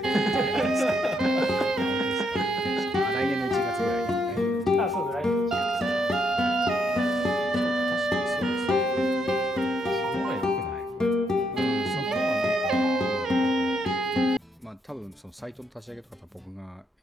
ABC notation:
X:1
M:5/4
L:1/16
Q:1/4=104
K:Ablyd
V:1 name="Celesta"
z2 g8 z8 z2 | z12 z2 b6- | b2 z16 z2 | z8 f b c'8 z2 |
z6 e g a8 z4 |]
V:2 name="Soprano saxophone"
A4 e4 c4 B4 A4 | G4 F6 z8 f2 | d2 f4 e2 d4 d6 B2 | c4 c2 B6 z8 |
A4 e4 c4 B4 A4 |]
V:3 name="Nylon-string guitar"
C2 A2 C2 A2 C2 A2 C4 A2 C2 | G2 C2 G2 B,2 F2 B,2 G4 B,2 A2 | _C2 A2 C2 A2 C2 A2 C4 A2 C2 | G2 C2 G2 C2 G2 C2 G4 B,2 G2 |
C2 A2 C2 A2 C2 A2 C4 A2 C2 |]